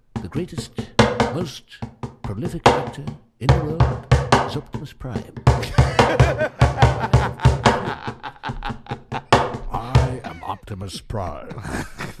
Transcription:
0.16 cajon slap
0.36 cajon slap
0.58 cajon slap
0.78 cajon slap
0.99 cajon slap
1.20 cajon slap
1.41 cajon slap
1.82 cajon slap
2.03 cajon slap
2.24 cajon slap
2.45 cajon slap
2.66 cajon slap
2.87 cajon slap
3.08 cajon slap
3.49 cajon bass
3.70 cajon slap
3.80 cajon bass
3.91 cajon slap
4.12 cajon bass
4.32 cajon slap
4.54 cajon slap
4.74 cajon slap
5.16 cajon slap
5.37 cajon slap
5.47 cajon bass
5.58 cajon slap
5.78 cajon bass
5.99 cajon slap
6.20 cajon bass
6.41 cajon slap
6.61 cajon bass
6.82 cajon bass
7.03 cajon slap
7.14 cajon bass
7.24 cajon slap
7.45 cajon bass
7.66 cajon slap
7.87 cajon slap
8.08 cajon slap
8.49 cajon slap
8.70 cajon slap
8.91 cajon slap
9.12 cajon slap
9.32 cajon slap
9.54 cajon slap
9.74 cajon slap
9.95 cajon bass

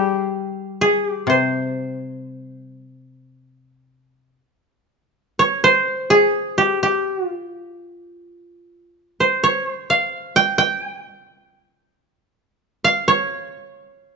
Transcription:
Already playing: F3 G3 G4 F5
0.81 G#4
1.07 G4
1.27 C3 C5
5.39 C#5
5.64 C5
6.10 G#4
6.58 G4
6.83 G4
7.26 F4
9.20 C5
9.44 C#5
9.69 C5
9.90 F5
10.36 G5
10.58 G5
12.84 F5
13.08 C#5

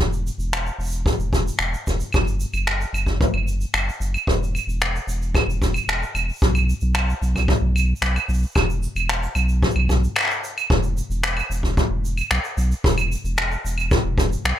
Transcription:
0.00 E1
0.13 shaker
0.27 shaker
0.38 E1, shaker
0.53 finger snap, shaker
0.66 shaker
0.78 E1, shaker
0.83 shaker
0.85 shaker
0.87 shaker
0.89 shaker
0.92 shaker
0.93 shaker
1.06 kick, shaker
1.19 E1, shaker
1.33 kick, shaker
1.48 shaker
1.59 E1, finger snap, shaker
1.74 shaker
1.87 E1, kick, shaker
2.00 shaker
2.13 F#1, kick, claves, shaker
2.27 shaker
2.40 shaker
2.53 F#1, claves, shaker
2.67 finger snap, shaker
2.81 shaker
2.93 F#1, claves, shaker
3.06 kick, shaker
3.21 kick, shaker
3.33 F#1, claves
3.48 shaker
3.61 shaker
3.74 F#1, finger snap, claves, shaker
3.89 shaker
4.00 F#1, shaker
4.14 claves, shaker
4.27 E1, kick, shaker
4.43 shaker
4.55 claves, shaker
4.67 E1, shaker
4.81 finger snap, shaker
4.96 shaker
5.07 E1, shaker
5.22 shaker
5.35 kick, claves, shaker
5.47 E1, shaker
5.62 kick, shaker
5.74 claves, shaker
5.88 E1, finger snap, shaker
6.03 shaker
6.15 E1, claves, shaker
6.29 shaker
6.31 shaker
6.33 shaker
6.36 shaker
6.38 shaker
6.40 B1, kick, shaker
6.43 shaker
6.55 claves, shaker
6.69 shaker
6.81 B1, shaker
6.95 finger snap, claves, shaker
7.10 shaker
7.22 B1, shaker
7.36 kick, claves, shaker
7.48 kick, shaker
7.61 B1
7.76 claves, shaker
7.96 shaker
8.02 B1, finger snap, shaker
8.16 claves, shaker
8.29 B1, shaker
8.34 shaker
8.38 shaker
8.42 shaker
8.47 shaker
8.51 claves, shaker
8.56 E1, kick, shaker
8.70 shaker
8.83 shaker
8.95 E1, claves, shaker
9.09 finger snap, shaker
9.23 shaker
9.35 B1, claves, shaker
9.49 shaker
9.63 kick, shaker
9.71 shaker
9.76 B1, claves
9.89 kick, shaker
10.04 shaker
10.16 finger snap, claves, shaker
10.19 finger snap
10.21 finger snap
10.23 finger snap
10.25 finger snap
10.27 finger snap, shaker
10.44 shaker
10.58 claves, shaker
10.70 E1, kick, shaker
10.83 shaker
10.97 shaker
11.10 E1, shaker
11.23 finger snap, shaker
11.37 claves, shaker
11.50 E1, shaker
11.63 kick, shaker
11.77 kick, shaker
11.90 E1
12.05 shaker
12.18 claves, shaker
12.31 B1, finger snap, shaker
12.44 shaker
12.57 B1, shaker
12.71 shaker
12.84 E1, kick, shaker
12.98 claves, shaker
13.12 shaker
13.24 E1, shaker
13.38 finger snap, shaker
13.52 shaker
13.65 E1, shaker
13.78 claves, shaker
13.91 kick, shaker
14.05 E1
14.18 kick, shaker
14.32 shaker
14.44 B1, finger snap, shaker

